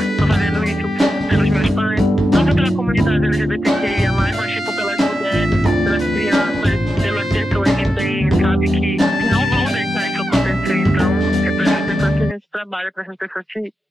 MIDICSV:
0, 0, Header, 1, 6, 480
1, 0, Start_track
1, 0, Tempo, 666667
1, 222, Time_signature, 4, 2, 24, 8
1, 8865, End_track
2, 0, Start_track
2, 0, Title_t, "Muted trumpet"
2, 0, Program_c, 0, 59
2, 0, Note_on_c, 0, 71, 94
2, 230, Note_off_c, 0, 71, 0
2, 246, Note_on_c, 0, 67, 90
2, 422, Note_off_c, 0, 67, 0
2, 434, Note_on_c, 0, 66, 63
2, 477, Note_on_c, 0, 67, 86
2, 487, Note_off_c, 0, 66, 0
2, 1189, Note_off_c, 0, 67, 0
2, 2640, Note_on_c, 0, 79, 96
2, 3116, Note_on_c, 0, 77, 102
2, 3127, Note_off_c, 0, 79, 0
2, 3595, Note_on_c, 0, 76, 95
2, 3606, Note_off_c, 0, 77, 0
2, 4076, Note_on_c, 0, 74, 95
2, 4087, Note_off_c, 0, 76, 0
2, 4309, Note_off_c, 0, 74, 0
2, 4320, Note_on_c, 0, 71, 100
2, 4762, Note_off_c, 0, 71, 0
2, 4791, Note_on_c, 0, 72, 86
2, 5010, Note_off_c, 0, 72, 0
2, 5032, Note_on_c, 0, 72, 92
2, 5478, Note_off_c, 0, 72, 0
2, 5519, Note_on_c, 0, 69, 71
2, 5871, Note_off_c, 0, 69, 0
2, 6474, Note_on_c, 0, 81, 102
2, 6954, Note_on_c, 0, 79, 105
2, 6965, Note_off_c, 0, 81, 0
2, 7436, Note_on_c, 0, 76, 92
2, 7447, Note_off_c, 0, 79, 0
2, 7917, Note_on_c, 0, 74, 91
2, 7928, Note_off_c, 0, 76, 0
2, 8865, Note_off_c, 0, 74, 0
2, 8865, End_track
3, 0, Start_track
3, 0, Title_t, "Tine electric piano"
3, 0, Program_c, 1, 4
3, 0, Control_c, 1, 64, 127
3, 0, Note_on_c, 1, 55, 73
3, 0, Note_on_c, 1, 59, 67
3, 0, Note_on_c, 1, 62, 74
3, 0, Note_on_c, 1, 64, 67
3, 0, Note_on_c, 1, 68, 65
3, 0, Note_on_c, 1, 69, 87
3, 388, Note_off_c, 1, 55, 0
3, 390, Note_off_c, 1, 59, 0
3, 391, Note_off_c, 1, 62, 0
3, 393, Note_off_c, 1, 64, 0
3, 419, Note_off_c, 1, 69, 0
3, 942, Note_on_c, 1, 55, 75
3, 948, Note_on_c, 1, 59, 71
3, 951, Note_on_c, 1, 62, 72
3, 955, Note_on_c, 1, 64, 63
3, 959, Note_on_c, 1, 69, 76
3, 1384, Note_off_c, 1, 55, 0
3, 1387, Note_off_c, 1, 59, 0
3, 1388, Note_off_c, 1, 62, 0
3, 1391, Note_off_c, 1, 64, 0
3, 1393, Note_off_c, 1, 69, 0
3, 1424, Note_on_c, 1, 55, 90
3, 1427, Note_on_c, 1, 59, 86
3, 1432, Note_on_c, 1, 62, 89
3, 1436, Note_on_c, 1, 64, 79
3, 1439, Note_on_c, 1, 69, 92
3, 1663, Note_off_c, 1, 55, 0
3, 1664, Note_on_c, 1, 54, 93
3, 1665, Note_off_c, 1, 59, 0
3, 1667, Note_off_c, 1, 62, 0
3, 1667, Note_on_c, 1, 58, 83
3, 1669, Note_off_c, 1, 64, 0
3, 1671, Note_off_c, 1, 69, 0
3, 1672, Note_on_c, 1, 61, 85
3, 1673, Control_c, 1, 64, 0
3, 1674, Note_on_c, 1, 63, 89
3, 1678, Note_on_c, 1, 65, 103
3, 1679, Note_off_c, 1, 68, 0
3, 1798, Control_c, 1, 64, 127
3, 2105, Note_off_c, 1, 54, 0
3, 2106, Note_off_c, 1, 58, 0
3, 2109, Note_off_c, 1, 61, 0
3, 2110, Note_off_c, 1, 63, 0
3, 2112, Note_off_c, 1, 65, 0
3, 2145, Note_on_c, 1, 64, 97
3, 2149, Note_on_c, 1, 57, 99
3, 2152, Control_c, 1, 64, 0
3, 2153, Note_on_c, 1, 60, 93
3, 2156, Note_on_c, 1, 62, 93
3, 2159, Note_off_c, 1, 64, 0
3, 2160, Note_on_c, 1, 64, 86
3, 2207, Note_on_c, 1, 65, 112
3, 2208, Note_off_c, 1, 64, 0
3, 2256, Control_c, 1, 64, 127
3, 3030, Note_off_c, 1, 57, 0
3, 3031, Note_off_c, 1, 60, 0
3, 3033, Note_off_c, 1, 62, 0
3, 3058, Note_off_c, 1, 65, 0
3, 3821, Note_on_c, 1, 52, 65
3, 3827, Note_on_c, 1, 57, 59
3, 3829, Note_on_c, 1, 60, 63
3, 3833, Note_on_c, 1, 62, 60
3, 3838, Note_on_c, 1, 65, 78
3, 4043, Note_off_c, 1, 52, 0
3, 4045, Note_off_c, 1, 57, 0
3, 4047, Note_off_c, 1, 60, 0
3, 4049, Note_off_c, 1, 62, 0
3, 4051, Note_off_c, 1, 65, 0
3, 4061, Note_on_c, 1, 64, 78
3, 4064, Note_on_c, 1, 57, 84
3, 4068, Note_on_c, 1, 60, 81
3, 4073, Note_on_c, 1, 62, 73
3, 4075, Note_on_c, 1, 65, 97
3, 4945, Note_off_c, 1, 64, 0
3, 4947, Note_off_c, 1, 57, 0
3, 4949, Note_off_c, 1, 60, 0
3, 4951, Note_off_c, 1, 62, 0
3, 4953, Note_off_c, 1, 65, 0
3, 5512, Control_c, 1, 64, 0
3, 5641, Control_c, 1, 64, 127
3, 5747, Note_on_c, 1, 51, 62
3, 5750, Note_on_c, 1, 57, 59
3, 5755, Note_on_c, 1, 59, 63
3, 5757, Note_on_c, 1, 62, 63
3, 5762, Note_on_c, 1, 67, 70
3, 5965, Note_off_c, 1, 51, 0
3, 5967, Note_off_c, 1, 57, 0
3, 5969, Note_off_c, 1, 59, 0
3, 5971, Note_off_c, 1, 62, 0
3, 5973, Note_off_c, 1, 67, 0
3, 5985, Note_on_c, 1, 52, 104
3, 5989, Note_on_c, 1, 55, 92
3, 5990, Control_c, 1, 64, 0
3, 5992, Note_on_c, 1, 59, 93
3, 5998, Note_on_c, 1, 62, 96
3, 6000, Note_on_c, 1, 65, 94
3, 6046, Note_on_c, 1, 67, 118
3, 6048, Note_off_c, 1, 65, 0
3, 6141, Control_c, 1, 64, 127
3, 6867, Note_off_c, 1, 52, 0
3, 6870, Note_off_c, 1, 55, 0
3, 6871, Note_off_c, 1, 59, 0
3, 6874, Note_off_c, 1, 62, 0
3, 6898, Note_off_c, 1, 67, 0
3, 7662, Note_on_c, 1, 52, 72
3, 7666, Note_on_c, 1, 55, 62
3, 7671, Note_on_c, 1, 59, 64
3, 7675, Note_on_c, 1, 62, 64
3, 7677, Note_on_c, 1, 67, 79
3, 7883, Note_off_c, 1, 52, 0
3, 7885, Note_off_c, 1, 55, 0
3, 7888, Note_off_c, 1, 59, 0
3, 7890, Note_off_c, 1, 62, 0
3, 7891, Note_off_c, 1, 67, 0
3, 7902, Note_on_c, 1, 52, 84
3, 7905, Note_on_c, 1, 55, 76
3, 7910, Note_on_c, 1, 59, 76
3, 7913, Note_on_c, 1, 62, 80
3, 7917, Note_on_c, 1, 69, 105
3, 8786, Note_off_c, 1, 52, 0
3, 8787, Note_off_c, 1, 55, 0
3, 8790, Note_off_c, 1, 59, 0
3, 8792, Note_off_c, 1, 62, 0
3, 8793, Note_off_c, 1, 69, 0
3, 8865, End_track
4, 0, Start_track
4, 0, Title_t, "Fingered electric bass"
4, 0, Program_c, 2, 33
4, 143, Note_on_c, 2, 38, 90
4, 231, Note_off_c, 2, 38, 0
4, 231, Note_on_c, 2, 40, 106
4, 606, Note_off_c, 2, 40, 0
4, 953, Note_on_c, 2, 38, 77
4, 1138, Note_off_c, 2, 38, 0
4, 1679, Note_on_c, 2, 39, 110
4, 1862, Note_off_c, 2, 39, 0
4, 2065, Note_on_c, 2, 36, 93
4, 2132, Note_off_c, 2, 36, 0
4, 2150, Note_on_c, 2, 38, 88
4, 2525, Note_off_c, 2, 38, 0
4, 2872, Note_on_c, 2, 35, 76
4, 3057, Note_off_c, 2, 35, 0
4, 3839, Note_on_c, 2, 33, 83
4, 4070, Note_off_c, 2, 33, 0
4, 4070, Note_on_c, 2, 38, 95
4, 4445, Note_off_c, 2, 38, 0
4, 4792, Note_on_c, 2, 33, 78
4, 4978, Note_off_c, 2, 33, 0
4, 5522, Note_on_c, 2, 35, 86
4, 5703, Note_off_c, 2, 35, 0
4, 5908, Note_on_c, 2, 38, 80
4, 5974, Note_off_c, 2, 38, 0
4, 5993, Note_on_c, 2, 40, 96
4, 6367, Note_off_c, 2, 40, 0
4, 6713, Note_on_c, 2, 36, 73
4, 6898, Note_off_c, 2, 36, 0
4, 7439, Note_on_c, 2, 35, 87
4, 7621, Note_off_c, 2, 35, 0
4, 7823, Note_on_c, 2, 38, 78
4, 7918, Note_off_c, 2, 38, 0
4, 7918, Note_on_c, 2, 40, 97
4, 8290, Note_off_c, 2, 40, 0
4, 8638, Note_on_c, 2, 38, 78
4, 8821, Note_off_c, 2, 38, 0
4, 8865, End_track
5, 0, Start_track
5, 0, Title_t, "Muted fingered electric bass strokes"
5, 864, Note_on_c, 9, 29, 45
5, 936, Note_off_c, 9, 29, 0
5, 2786, Note_on_c, 9, 29, 42
5, 2858, Note_off_c, 9, 29, 0
5, 4709, Note_on_c, 9, 29, 42
5, 4781, Note_off_c, 9, 29, 0
5, 6626, Note_on_c, 9, 29, 43
5, 6698, Note_off_c, 9, 29, 0
5, 8546, Note_on_c, 9, 29, 39
5, 8618, Note_off_c, 9, 29, 0
5, 8865, End_track
6, 0, Start_track
6, 0, Title_t, "Drums"
6, 134, Note_on_c, 9, 36, 92
6, 206, Note_off_c, 9, 36, 0
6, 221, Note_on_c, 9, 36, 96
6, 232, Note_on_c, 9, 42, 69
6, 293, Note_off_c, 9, 36, 0
6, 304, Note_off_c, 9, 42, 0
6, 379, Note_on_c, 9, 38, 36
6, 451, Note_off_c, 9, 38, 0
6, 474, Note_on_c, 9, 42, 57
6, 546, Note_off_c, 9, 42, 0
6, 710, Note_on_c, 9, 42, 68
6, 720, Note_on_c, 9, 38, 113
6, 726, Note_on_c, 9, 39, 97
6, 782, Note_off_c, 9, 42, 0
6, 792, Note_off_c, 9, 38, 0
6, 798, Note_off_c, 9, 39, 0
6, 864, Note_on_c, 9, 38, 33
6, 936, Note_off_c, 9, 38, 0
6, 945, Note_on_c, 9, 36, 90
6, 950, Note_on_c, 9, 38, 33
6, 954, Note_on_c, 9, 46, 48
6, 1017, Note_off_c, 9, 36, 0
6, 1022, Note_off_c, 9, 38, 0
6, 1026, Note_off_c, 9, 46, 0
6, 1101, Note_on_c, 9, 38, 33
6, 1173, Note_off_c, 9, 38, 0
6, 1180, Note_on_c, 9, 36, 99
6, 1195, Note_on_c, 9, 42, 92
6, 1252, Note_off_c, 9, 36, 0
6, 1267, Note_off_c, 9, 42, 0
6, 1421, Note_on_c, 9, 36, 93
6, 1432, Note_on_c, 9, 42, 59
6, 1493, Note_off_c, 9, 36, 0
6, 1504, Note_off_c, 9, 42, 0
6, 1569, Note_on_c, 9, 36, 81
6, 1641, Note_off_c, 9, 36, 0
6, 1671, Note_on_c, 9, 42, 83
6, 1676, Note_on_c, 9, 38, 100
6, 1682, Note_on_c, 9, 39, 81
6, 1743, Note_off_c, 9, 42, 0
6, 1748, Note_off_c, 9, 38, 0
6, 1754, Note_off_c, 9, 39, 0
6, 1810, Note_on_c, 9, 36, 91
6, 1882, Note_off_c, 9, 36, 0
6, 1911, Note_on_c, 9, 42, 60
6, 1983, Note_off_c, 9, 42, 0
6, 2142, Note_on_c, 9, 36, 102
6, 2153, Note_on_c, 9, 42, 65
6, 2214, Note_off_c, 9, 36, 0
6, 2225, Note_off_c, 9, 42, 0
6, 2394, Note_on_c, 9, 42, 58
6, 2466, Note_off_c, 9, 42, 0
6, 2627, Note_on_c, 9, 42, 68
6, 2637, Note_on_c, 9, 38, 100
6, 2643, Note_on_c, 9, 39, 94
6, 2699, Note_off_c, 9, 42, 0
6, 2709, Note_off_c, 9, 38, 0
6, 2715, Note_off_c, 9, 39, 0
6, 2779, Note_on_c, 9, 38, 31
6, 2851, Note_off_c, 9, 38, 0
6, 2863, Note_on_c, 9, 36, 82
6, 2866, Note_on_c, 9, 38, 29
6, 2870, Note_on_c, 9, 42, 64
6, 2935, Note_off_c, 9, 36, 0
6, 2938, Note_off_c, 9, 38, 0
6, 2942, Note_off_c, 9, 42, 0
6, 3012, Note_on_c, 9, 36, 80
6, 3015, Note_on_c, 9, 38, 32
6, 3084, Note_off_c, 9, 36, 0
6, 3087, Note_off_c, 9, 38, 0
6, 3112, Note_on_c, 9, 42, 85
6, 3184, Note_off_c, 9, 42, 0
6, 3349, Note_on_c, 9, 42, 50
6, 3421, Note_off_c, 9, 42, 0
6, 3587, Note_on_c, 9, 42, 80
6, 3592, Note_on_c, 9, 38, 95
6, 3598, Note_on_c, 9, 39, 70
6, 3659, Note_off_c, 9, 42, 0
6, 3664, Note_off_c, 9, 38, 0
6, 3670, Note_off_c, 9, 39, 0
6, 3827, Note_on_c, 9, 42, 53
6, 3899, Note_off_c, 9, 42, 0
6, 3974, Note_on_c, 9, 36, 86
6, 4046, Note_off_c, 9, 36, 0
6, 4061, Note_on_c, 9, 36, 95
6, 4071, Note_on_c, 9, 42, 68
6, 4133, Note_off_c, 9, 36, 0
6, 4143, Note_off_c, 9, 42, 0
6, 4216, Note_on_c, 9, 38, 30
6, 4288, Note_off_c, 9, 38, 0
6, 4313, Note_on_c, 9, 42, 59
6, 4385, Note_off_c, 9, 42, 0
6, 4545, Note_on_c, 9, 42, 68
6, 4555, Note_on_c, 9, 38, 103
6, 4561, Note_on_c, 9, 39, 83
6, 4617, Note_off_c, 9, 42, 0
6, 4627, Note_off_c, 9, 38, 0
6, 4633, Note_off_c, 9, 39, 0
6, 4699, Note_on_c, 9, 38, 30
6, 4771, Note_off_c, 9, 38, 0
6, 4784, Note_on_c, 9, 36, 87
6, 4790, Note_on_c, 9, 42, 63
6, 4856, Note_off_c, 9, 36, 0
6, 4862, Note_off_c, 9, 42, 0
6, 4936, Note_on_c, 9, 38, 33
6, 5008, Note_off_c, 9, 38, 0
6, 5020, Note_on_c, 9, 36, 86
6, 5033, Note_on_c, 9, 42, 83
6, 5092, Note_off_c, 9, 36, 0
6, 5105, Note_off_c, 9, 42, 0
6, 5261, Note_on_c, 9, 36, 87
6, 5270, Note_on_c, 9, 42, 52
6, 5333, Note_off_c, 9, 36, 0
6, 5342, Note_off_c, 9, 42, 0
6, 5410, Note_on_c, 9, 36, 83
6, 5482, Note_off_c, 9, 36, 0
6, 5509, Note_on_c, 9, 42, 78
6, 5514, Note_on_c, 9, 38, 100
6, 5520, Note_on_c, 9, 39, 76
6, 5581, Note_off_c, 9, 42, 0
6, 5586, Note_off_c, 9, 38, 0
6, 5592, Note_off_c, 9, 39, 0
6, 5652, Note_on_c, 9, 36, 88
6, 5724, Note_off_c, 9, 36, 0
6, 5751, Note_on_c, 9, 42, 55
6, 5823, Note_off_c, 9, 42, 0
6, 5984, Note_on_c, 9, 36, 108
6, 5996, Note_on_c, 9, 42, 69
6, 6056, Note_off_c, 9, 36, 0
6, 6068, Note_off_c, 9, 42, 0
6, 6236, Note_on_c, 9, 42, 61
6, 6308, Note_off_c, 9, 42, 0
6, 6468, Note_on_c, 9, 42, 74
6, 6478, Note_on_c, 9, 38, 116
6, 6484, Note_on_c, 9, 39, 91
6, 6540, Note_off_c, 9, 42, 0
6, 6550, Note_off_c, 9, 38, 0
6, 6556, Note_off_c, 9, 39, 0
6, 6624, Note_on_c, 9, 38, 30
6, 6696, Note_off_c, 9, 38, 0
6, 6707, Note_on_c, 9, 36, 83
6, 6715, Note_on_c, 9, 42, 66
6, 6779, Note_off_c, 9, 36, 0
6, 6787, Note_off_c, 9, 42, 0
6, 6856, Note_on_c, 9, 36, 76
6, 6860, Note_on_c, 9, 38, 36
6, 6928, Note_off_c, 9, 36, 0
6, 6932, Note_off_c, 9, 38, 0
6, 6955, Note_on_c, 9, 42, 95
6, 7027, Note_off_c, 9, 42, 0
6, 7194, Note_on_c, 9, 42, 53
6, 7266, Note_off_c, 9, 42, 0
6, 7432, Note_on_c, 9, 42, 83
6, 7437, Note_on_c, 9, 38, 88
6, 7443, Note_on_c, 9, 39, 74
6, 7504, Note_off_c, 9, 42, 0
6, 7509, Note_off_c, 9, 38, 0
6, 7515, Note_off_c, 9, 39, 0
6, 7670, Note_on_c, 9, 42, 57
6, 7742, Note_off_c, 9, 42, 0
6, 7815, Note_on_c, 9, 36, 93
6, 7887, Note_off_c, 9, 36, 0
6, 7913, Note_on_c, 9, 42, 69
6, 7985, Note_off_c, 9, 42, 0
6, 8061, Note_on_c, 9, 38, 30
6, 8133, Note_off_c, 9, 38, 0
6, 8156, Note_on_c, 9, 42, 55
6, 8228, Note_off_c, 9, 42, 0
6, 8388, Note_on_c, 9, 42, 72
6, 8398, Note_on_c, 9, 38, 112
6, 8404, Note_on_c, 9, 39, 88
6, 8460, Note_off_c, 9, 42, 0
6, 8470, Note_off_c, 9, 38, 0
6, 8476, Note_off_c, 9, 39, 0
6, 8541, Note_on_c, 9, 38, 28
6, 8613, Note_off_c, 9, 38, 0
6, 8629, Note_on_c, 9, 38, 32
6, 8633, Note_on_c, 9, 42, 63
6, 8701, Note_off_c, 9, 38, 0
6, 8705, Note_off_c, 9, 42, 0
6, 8865, End_track
0, 0, End_of_file